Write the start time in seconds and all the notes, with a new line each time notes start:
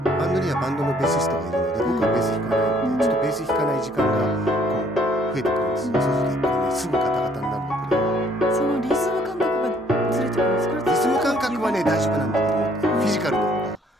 0.06 F#1 F#2 F#4 G#4 A4 E5
0.55 G#5 C#6
0.81 E5 A5
1.03 E2 E3 E4 G#4 B4 D5
1.53 G#4 C#5
1.80 F#4 B4
2.01 A1 A2 E4 G#4 A4 C#5
2.51 E4 G#4 A4 C#5
2.99 E4 G#4 A4 C#5
3.49 E4 G#4 A4 B4
3.98 G#1 G#2 E4 F#4 A4 C5
4.47 E4 F#4 A4 C5
4.96 E4 F#4 A4 C5
5.45 E4 F#4 A4 C5
5.94 C#2 C#3 E4 F#4 B4 D#5
6.43 E4 F#4 B4 F#5
6.93 E4 F#4 B4 F#5
7.43 F#5 B5
7.70 G#5 C#6
7.91 A1 A2 F#4 A4 B4 C#5
8.41 F#4 A4 B4 C#5
8.91 F#4 A4 B4 E5
9.40 F#4 A4 B4 E5
9.89 A#1 A#2 F#4 G#4 A#4 E5
10.38 F#4 G#4 A#4 C#5
10.86 F#4 G#4 A#4 F#5
11.15 D#5 G#5
11.36 G#5 C#6
11.64 E5 A#5
11.85 G#1 G#2 E4 G#4 C#5 E5
12.34 E4 G#4 C#5 E5
12.83 G#1 G#2 F#4 G#4 C5 D#5
13.31 F#4 G#4 C5 F#5